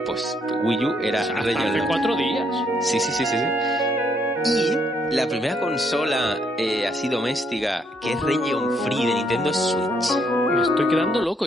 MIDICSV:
0, 0, Header, 1, 6, 480
1, 0, Start_track
1, 0, Tempo, 376176
1, 1248, Time_signature, 6, 3, 24, 8
1, 7004, Tempo, 390879
1, 9884, Tempo, 378549
1, 14204, End_track
2, 0, Start_track
2, 0, Title_t, "Flute"
2, 0, Program_c, 0, 73
2, 49, Note_on_c, 0, 78, 35
2, 283, Note_off_c, 0, 78, 0
2, 295, Note_on_c, 0, 78, 42
2, 521, Note_off_c, 0, 78, 0
2, 528, Note_on_c, 0, 78, 46
2, 762, Note_off_c, 0, 78, 0
2, 768, Note_on_c, 0, 78, 43
2, 997, Note_off_c, 0, 78, 0
2, 1004, Note_on_c, 0, 78, 41
2, 1242, Note_off_c, 0, 78, 0
2, 1252, Note_on_c, 0, 78, 44
2, 1486, Note_off_c, 0, 78, 0
2, 1496, Note_on_c, 0, 78, 47
2, 1722, Note_off_c, 0, 78, 0
2, 1730, Note_on_c, 0, 78, 44
2, 1965, Note_off_c, 0, 78, 0
2, 1972, Note_on_c, 0, 80, 46
2, 2205, Note_off_c, 0, 80, 0
2, 2211, Note_on_c, 0, 80, 47
2, 2444, Note_off_c, 0, 80, 0
2, 2452, Note_on_c, 0, 80, 50
2, 2684, Note_off_c, 0, 80, 0
2, 2696, Note_on_c, 0, 78, 49
2, 2918, Note_off_c, 0, 78, 0
2, 2926, Note_on_c, 0, 78, 44
2, 3162, Note_off_c, 0, 78, 0
2, 3168, Note_on_c, 0, 78, 54
2, 3392, Note_off_c, 0, 78, 0
2, 3399, Note_on_c, 0, 78, 51
2, 3635, Note_off_c, 0, 78, 0
2, 3642, Note_on_c, 0, 78, 57
2, 3880, Note_off_c, 0, 78, 0
2, 3890, Note_on_c, 0, 78, 52
2, 4115, Note_off_c, 0, 78, 0
2, 4123, Note_on_c, 0, 77, 58
2, 4358, Note_off_c, 0, 77, 0
2, 4367, Note_on_c, 0, 77, 46
2, 4599, Note_off_c, 0, 77, 0
2, 4608, Note_on_c, 0, 77, 53
2, 4834, Note_off_c, 0, 77, 0
2, 4841, Note_on_c, 0, 77, 55
2, 5078, Note_off_c, 0, 77, 0
2, 5088, Note_on_c, 0, 77, 52
2, 5320, Note_off_c, 0, 77, 0
2, 5328, Note_on_c, 0, 77, 50
2, 5557, Note_off_c, 0, 77, 0
2, 5565, Note_on_c, 0, 78, 49
2, 5799, Note_off_c, 0, 78, 0
2, 5807, Note_on_c, 0, 78, 43
2, 6043, Note_off_c, 0, 78, 0
2, 6051, Note_on_c, 0, 78, 48
2, 6284, Note_off_c, 0, 78, 0
2, 6291, Note_on_c, 0, 78, 46
2, 6520, Note_off_c, 0, 78, 0
2, 6527, Note_on_c, 0, 78, 47
2, 6761, Note_off_c, 0, 78, 0
2, 6774, Note_on_c, 0, 78, 43
2, 7005, Note_off_c, 0, 78, 0
2, 7015, Note_on_c, 0, 77, 49
2, 7431, Note_off_c, 0, 77, 0
2, 7717, Note_on_c, 0, 80, 40
2, 8423, Note_off_c, 0, 80, 0
2, 8443, Note_on_c, 0, 80, 36
2, 9629, Note_off_c, 0, 80, 0
2, 10130, Note_on_c, 0, 82, 58
2, 10366, Note_on_c, 0, 87, 57
2, 10385, Note_off_c, 0, 82, 0
2, 10605, Note_off_c, 0, 87, 0
2, 10613, Note_on_c, 0, 85, 51
2, 10852, Note_on_c, 0, 83, 56
2, 10872, Note_off_c, 0, 85, 0
2, 11074, Note_off_c, 0, 83, 0
2, 11081, Note_on_c, 0, 80, 55
2, 11310, Note_off_c, 0, 80, 0
2, 11318, Note_on_c, 0, 82, 61
2, 11805, Note_on_c, 0, 78, 66
2, 11824, Note_off_c, 0, 82, 0
2, 12025, Note_off_c, 0, 78, 0
2, 12032, Note_on_c, 0, 78, 57
2, 12496, Note_off_c, 0, 78, 0
2, 12507, Note_on_c, 0, 82, 63
2, 12583, Note_off_c, 0, 82, 0
2, 12741, Note_on_c, 0, 85, 79
2, 12817, Note_off_c, 0, 85, 0
2, 12981, Note_on_c, 0, 83, 69
2, 13230, Note_on_c, 0, 89, 76
2, 13249, Note_off_c, 0, 83, 0
2, 13473, Note_on_c, 0, 87, 66
2, 13492, Note_off_c, 0, 89, 0
2, 13957, Note_on_c, 0, 82, 62
2, 13976, Note_off_c, 0, 87, 0
2, 14204, Note_off_c, 0, 82, 0
2, 14204, End_track
3, 0, Start_track
3, 0, Title_t, "Oboe"
3, 0, Program_c, 1, 68
3, 0, Note_on_c, 1, 75, 49
3, 511, Note_off_c, 1, 75, 0
3, 522, Note_on_c, 1, 78, 55
3, 1970, Note_on_c, 1, 80, 69
3, 1989, Note_off_c, 1, 78, 0
3, 2676, Note_on_c, 1, 82, 70
3, 2695, Note_off_c, 1, 80, 0
3, 4111, Note_off_c, 1, 82, 0
3, 4119, Note_on_c, 1, 80, 70
3, 5535, Note_off_c, 1, 80, 0
3, 5554, Note_on_c, 1, 78, 62
3, 6624, Note_off_c, 1, 78, 0
3, 7005, Note_on_c, 1, 77, 60
3, 7713, Note_on_c, 1, 75, 49
3, 7732, Note_off_c, 1, 77, 0
3, 8431, Note_off_c, 1, 75, 0
3, 8438, Note_on_c, 1, 77, 39
3, 9509, Note_off_c, 1, 77, 0
3, 9882, Note_on_c, 1, 66, 60
3, 11321, Note_on_c, 1, 70, 69
3, 11340, Note_off_c, 1, 66, 0
3, 12743, Note_on_c, 1, 68, 73
3, 12762, Note_off_c, 1, 70, 0
3, 13467, Note_off_c, 1, 68, 0
3, 13477, Note_on_c, 1, 66, 66
3, 14204, Note_off_c, 1, 66, 0
3, 14204, End_track
4, 0, Start_track
4, 0, Title_t, "Clarinet"
4, 0, Program_c, 2, 71
4, 0, Note_on_c, 2, 66, 59
4, 274, Note_off_c, 2, 66, 0
4, 289, Note_on_c, 2, 63, 50
4, 396, Note_off_c, 2, 63, 0
4, 529, Note_on_c, 2, 63, 68
4, 1013, Note_on_c, 2, 68, 64
4, 1032, Note_off_c, 2, 63, 0
4, 1255, Note_on_c, 2, 66, 61
4, 1274, Note_off_c, 2, 68, 0
4, 1727, Note_off_c, 2, 66, 0
4, 1734, Note_on_c, 2, 64, 66
4, 1971, Note_on_c, 2, 63, 79
4, 1990, Note_off_c, 2, 64, 0
4, 2446, Note_on_c, 2, 61, 73
4, 2465, Note_off_c, 2, 63, 0
4, 3166, Note_on_c, 2, 59, 69
4, 3185, Note_off_c, 2, 61, 0
4, 3397, Note_off_c, 2, 59, 0
4, 3405, Note_on_c, 2, 70, 80
4, 3872, Note_on_c, 2, 78, 75
4, 3892, Note_off_c, 2, 70, 0
4, 4112, Note_off_c, 2, 78, 0
4, 4120, Note_on_c, 2, 77, 94
4, 4824, Note_off_c, 2, 77, 0
4, 4838, Note_on_c, 2, 73, 94
4, 5077, Note_on_c, 2, 71, 81
4, 5097, Note_off_c, 2, 73, 0
4, 5314, Note_on_c, 2, 73, 74
4, 5333, Note_off_c, 2, 71, 0
4, 5561, Note_on_c, 2, 70, 83
4, 5580, Note_off_c, 2, 73, 0
4, 6045, Note_on_c, 2, 73, 70
4, 6064, Note_off_c, 2, 70, 0
4, 6290, Note_on_c, 2, 70, 67
4, 6309, Note_off_c, 2, 73, 0
4, 6757, Note_off_c, 2, 70, 0
4, 6765, Note_on_c, 2, 73, 64
4, 6873, Note_off_c, 2, 73, 0
4, 7004, Note_on_c, 2, 71, 57
4, 7474, Note_on_c, 2, 70, 58
4, 7492, Note_off_c, 2, 71, 0
4, 7705, Note_off_c, 2, 70, 0
4, 7712, Note_on_c, 2, 68, 64
4, 8184, Note_off_c, 2, 68, 0
4, 8193, Note_on_c, 2, 66, 49
4, 8430, Note_off_c, 2, 66, 0
4, 8436, Note_on_c, 2, 65, 47
4, 9626, Note_off_c, 2, 65, 0
4, 10131, Note_on_c, 2, 58, 61
4, 10239, Note_off_c, 2, 58, 0
4, 10373, Note_on_c, 2, 63, 56
4, 10604, Note_off_c, 2, 63, 0
4, 10612, Note_on_c, 2, 61, 55
4, 10719, Note_off_c, 2, 61, 0
4, 10853, Note_on_c, 2, 59, 63
4, 11083, Note_off_c, 2, 59, 0
4, 11089, Note_on_c, 2, 56, 60
4, 11320, Note_off_c, 2, 56, 0
4, 11326, Note_on_c, 2, 58, 68
4, 11799, Note_on_c, 2, 54, 61
4, 11818, Note_off_c, 2, 58, 0
4, 12028, Note_off_c, 2, 54, 0
4, 12036, Note_on_c, 2, 54, 76
4, 12498, Note_off_c, 2, 54, 0
4, 12507, Note_on_c, 2, 58, 65
4, 12614, Note_off_c, 2, 58, 0
4, 12743, Note_on_c, 2, 68, 63
4, 13476, Note_on_c, 2, 66, 61
4, 13495, Note_off_c, 2, 68, 0
4, 14204, Note_off_c, 2, 66, 0
4, 14204, End_track
5, 0, Start_track
5, 0, Title_t, "French horn"
5, 0, Program_c, 3, 60
5, 44, Note_on_c, 3, 63, 38
5, 275, Note_off_c, 3, 63, 0
5, 282, Note_on_c, 3, 63, 38
5, 519, Note_off_c, 3, 63, 0
5, 528, Note_on_c, 3, 63, 41
5, 755, Note_off_c, 3, 63, 0
5, 763, Note_on_c, 3, 63, 43
5, 1000, Note_off_c, 3, 63, 0
5, 1009, Note_on_c, 3, 63, 41
5, 1244, Note_off_c, 3, 63, 0
5, 1250, Note_on_c, 3, 58, 45
5, 1478, Note_off_c, 3, 58, 0
5, 1485, Note_on_c, 3, 58, 45
5, 1723, Note_off_c, 3, 58, 0
5, 1729, Note_on_c, 3, 58, 43
5, 1959, Note_off_c, 3, 58, 0
5, 1967, Note_on_c, 3, 61, 54
5, 2199, Note_off_c, 3, 61, 0
5, 2206, Note_on_c, 3, 61, 48
5, 2442, Note_off_c, 3, 61, 0
5, 2452, Note_on_c, 3, 61, 49
5, 2671, Note_off_c, 3, 61, 0
5, 2678, Note_on_c, 3, 58, 54
5, 2913, Note_off_c, 3, 58, 0
5, 2921, Note_on_c, 3, 58, 52
5, 3156, Note_off_c, 3, 58, 0
5, 3164, Note_on_c, 3, 58, 53
5, 3392, Note_off_c, 3, 58, 0
5, 3400, Note_on_c, 3, 58, 54
5, 3638, Note_off_c, 3, 58, 0
5, 3645, Note_on_c, 3, 58, 52
5, 3881, Note_off_c, 3, 58, 0
5, 3888, Note_on_c, 3, 58, 46
5, 4118, Note_off_c, 3, 58, 0
5, 4125, Note_on_c, 3, 61, 50
5, 4352, Note_off_c, 3, 61, 0
5, 4359, Note_on_c, 3, 61, 54
5, 4595, Note_off_c, 3, 61, 0
5, 4600, Note_on_c, 3, 61, 52
5, 4829, Note_off_c, 3, 61, 0
5, 4837, Note_on_c, 3, 61, 49
5, 5070, Note_off_c, 3, 61, 0
5, 5078, Note_on_c, 3, 61, 49
5, 5313, Note_off_c, 3, 61, 0
5, 5320, Note_on_c, 3, 61, 47
5, 5553, Note_off_c, 3, 61, 0
5, 5561, Note_on_c, 3, 58, 51
5, 5793, Note_off_c, 3, 58, 0
5, 5800, Note_on_c, 3, 58, 46
5, 6030, Note_off_c, 3, 58, 0
5, 6037, Note_on_c, 3, 58, 46
5, 6273, Note_off_c, 3, 58, 0
5, 6280, Note_on_c, 3, 58, 50
5, 6518, Note_off_c, 3, 58, 0
5, 6523, Note_on_c, 3, 58, 44
5, 6751, Note_off_c, 3, 58, 0
5, 6759, Note_on_c, 3, 58, 43
5, 6997, Note_off_c, 3, 58, 0
5, 7006, Note_on_c, 3, 58, 47
5, 7711, Note_on_c, 3, 63, 45
5, 7730, Note_off_c, 3, 58, 0
5, 8231, Note_off_c, 3, 63, 0
5, 8440, Note_on_c, 3, 61, 37
5, 9628, Note_off_c, 3, 61, 0
5, 10125, Note_on_c, 3, 58, 65
5, 10350, Note_off_c, 3, 58, 0
5, 10358, Note_on_c, 3, 63, 68
5, 10597, Note_on_c, 3, 61, 66
5, 10616, Note_off_c, 3, 63, 0
5, 10841, Note_on_c, 3, 59, 63
5, 10860, Note_off_c, 3, 61, 0
5, 11074, Note_off_c, 3, 59, 0
5, 11081, Note_on_c, 3, 56, 66
5, 11320, Note_on_c, 3, 58, 74
5, 11339, Note_off_c, 3, 56, 0
5, 11801, Note_on_c, 3, 54, 70
5, 11820, Note_off_c, 3, 58, 0
5, 12036, Note_off_c, 3, 54, 0
5, 12042, Note_on_c, 3, 54, 73
5, 12507, Note_on_c, 3, 58, 79
5, 12526, Note_off_c, 3, 54, 0
5, 12745, Note_off_c, 3, 58, 0
5, 12751, Note_on_c, 3, 61, 86
5, 12857, Note_off_c, 3, 61, 0
5, 12995, Note_on_c, 3, 59, 80
5, 13237, Note_on_c, 3, 65, 84
5, 13256, Note_off_c, 3, 59, 0
5, 13477, Note_on_c, 3, 63, 76
5, 13496, Note_off_c, 3, 65, 0
5, 13966, Note_on_c, 3, 58, 65
5, 13985, Note_off_c, 3, 63, 0
5, 14204, Note_off_c, 3, 58, 0
5, 14204, End_track
6, 0, Start_track
6, 0, Title_t, "Bassoon"
6, 0, Program_c, 4, 70
6, 0, Note_on_c, 4, 47, 47
6, 442, Note_off_c, 4, 47, 0
6, 529, Note_on_c, 4, 47, 50
6, 1164, Note_off_c, 4, 47, 0
6, 1246, Note_on_c, 4, 42, 58
6, 1884, Note_off_c, 4, 42, 0
6, 1973, Note_on_c, 4, 41, 62
6, 2604, Note_off_c, 4, 41, 0
6, 2688, Note_on_c, 4, 42, 61
6, 3322, Note_off_c, 4, 42, 0
6, 3405, Note_on_c, 4, 42, 63
6, 4041, Note_off_c, 4, 42, 0
6, 4121, Note_on_c, 4, 46, 62
6, 4754, Note_off_c, 4, 46, 0
6, 4841, Note_on_c, 4, 46, 64
6, 5482, Note_off_c, 4, 46, 0
6, 5569, Note_on_c, 4, 51, 65
6, 6204, Note_off_c, 4, 51, 0
6, 6295, Note_on_c, 4, 51, 57
6, 6822, Note_off_c, 4, 51, 0
6, 7010, Note_on_c, 4, 49, 50
6, 7712, Note_on_c, 4, 47, 43
6, 7731, Note_off_c, 4, 49, 0
6, 8439, Note_on_c, 4, 49, 36
6, 8458, Note_off_c, 4, 47, 0
6, 9651, Note_off_c, 4, 49, 0
6, 10132, Note_on_c, 4, 46, 56
6, 10240, Note_off_c, 4, 46, 0
6, 10374, Note_on_c, 4, 51, 64
6, 10614, Note_on_c, 4, 49, 54
6, 10633, Note_off_c, 4, 51, 0
6, 10850, Note_off_c, 4, 49, 0
6, 10858, Note_on_c, 4, 47, 60
6, 11102, Note_on_c, 4, 44, 60
6, 11121, Note_off_c, 4, 47, 0
6, 11327, Note_off_c, 4, 44, 0
6, 11334, Note_on_c, 4, 46, 63
6, 11802, Note_on_c, 4, 42, 62
6, 11821, Note_off_c, 4, 46, 0
6, 12032, Note_off_c, 4, 42, 0
6, 12040, Note_on_c, 4, 42, 59
6, 12500, Note_off_c, 4, 42, 0
6, 12511, Note_on_c, 4, 46, 76
6, 12742, Note_off_c, 4, 46, 0
6, 12750, Note_on_c, 4, 47, 62
6, 13420, Note_off_c, 4, 47, 0
6, 13472, Note_on_c, 4, 48, 55
6, 14204, Note_off_c, 4, 48, 0
6, 14204, End_track
0, 0, End_of_file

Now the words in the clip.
Pues Wii U era O sea, hasta hace Lock. cuatro días. Sí, sí, sí, sí, sí. Y la primera consola eh, así doméstica que es Region Free de Nintendo es Switch. Me estoy quedando loco.